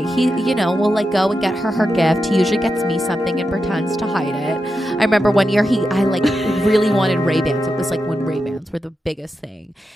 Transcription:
<<
  \new Staff \with { instrumentName = "Flute section" } { \time 6/8 \key c \phrygian \tempo 4. = 70 << { <c'' aes''>2. | <ees'' g''>2. | <c'' aes''>2. | <g' ees''>2.~ |
<g' ees''>2. | } \\ { f'2.~ | f'2.~ | f'2. | c'2.~ |
c'2. | } >> }
  \new Staff \with { instrumentName = "Kalimba" } { \time 6/8 \key c \phrygian c'16 aes'16 c'16 aes'8 c'8 aes'8 c'16 f'8 | bes16 bes'8 ees'16 bes'16 ees'8 bes'16 ees'8 bes'16 c'16~ | c'16 aes'16 c'16 aes'8 c'8 aes'8 c'16 f'8 | c'16 aes'8 c'16 aes'8 c'16 aes'8 c'16 aes'8 |
c'16 aes'8 c'16 aes'8 c'16 aes'8 c'16 aes'8 | }
  \new Staff \with { instrumentName = "Kalimba" } { \clef bass \time 6/8 \key c \phrygian f2. | f2. | f2. | c2. |
c2. | }
>>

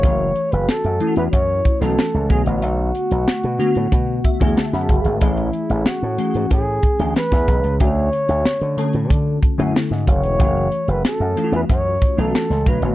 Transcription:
<<
  \new Staff \with { instrumentName = "Flugelhorn" } { \time 4/4 \key fis \minor \tempo 4 = 93 cis''8. b'16 a'8. b'16 cis''8. a'8. gis'16 fis'16~ | fis'2.~ fis'8 r8 | e'4 fis'4 gis'4 b'4 | cis''2 r4. cis''8~ |
cis''8. b'16 a'8. b'16 cis''8. a'8. b'16 b'16 | }
  \new Staff \with { instrumentName = "FM electric piano" } { \time 4/4 \key fis \minor r1 | r2 r8 e''16 fis''16 a''16 b''8. | r1 | r1 |
r1 | }
  \new Staff \with { instrumentName = "FM electric piano" } { \time 4/4 \key fis \minor <e a cis' fis'>4 r8 <e a cis' e' fis'>4 r16 <e a cis' fis'>8. <d a b fis'>8~ | <d a b fis'>4 r8 <d a b fis'>4 r16 <d a b gis'>4 r16 | <e a cis' gis'>4 r8 <e a cis' gis'>4 r16 <e a cis' gis'>4 r16 | <d a cis' fis'>4 r8 <d a cis' a'>4 r16 <d a cis' e'>4 r16 |
<e a cis' fis'>4 r8 <e a cis' f' fis'>4 r16 <e a cis' fis'>8. <d a b fis'>8 | }
  \new Staff \with { instrumentName = "Slap bass" } { \clef bass \time 4/4 \key fis \minor fis,,8 r16 fis,,16 r16 fis,16 r16 e,16 fis,8 r16 b,,16 r16 cis,16 b,,16 a,,16 | b,,8 r16 b,,16 r16 b,16 r16 a,16 b,8 r16 e,16 r16 fis,16 fis,,16 gis,,16 | a,,8 r16 a,,16 r16 a,16 r16 gis,16 a,8 r16 d,16 r16 e,16 b,,16 cis,16 | d,8 r16 d,16 r16 d16 r16 a,16 d8 r16 fis,16 r16 gis,16 fis,,16 e,,16 |
fis,,8 r16 fis,,16 r16 fis,16 r16 e,16 fis,8 r16 b,,16 r16 cis,16 b,,16 a,,16 | }
  \new DrumStaff \with { instrumentName = "Drums" } \drummode { \time 4/4 <hh bd>8 hh16 hh16 <hh sn>16 hh16 hh16 hh16 <hh bd>8 <hh bd>16 <hh sn>16 <hh sn>8 <hh bd>16 hh16 | hh8 hh16 hh16 <hh sn>16 hh16 hh16 hh16 <hh bd>8 <hh bd>16 <hh bd>16 <hh sn>16 <hh sn>16 <hh bd>16 hh16 | <hh bd>16 hh16 hh16 hh16 <hh sn>8 hh16 hh16 <hh bd>8 <hh bd>16 hh16 <hh sn>16 <bd sn>16 <hh bd>16 hh16 | <hh bd>8 hh16 hh16 <hh sn>16 hh16 hh16 hh16 <hh bd>8 <hh bd>16 hh16 <hh sn>16 sn16 <hh bd>16 hh16 |
<hh bd>8 hh16 hh16 <hh sn>8 hh16 hh16 <hh bd>8 <hh bd>16 hh16 <hh sn>16 <hh sn>16 <hh bd>16 hh16 | }
>>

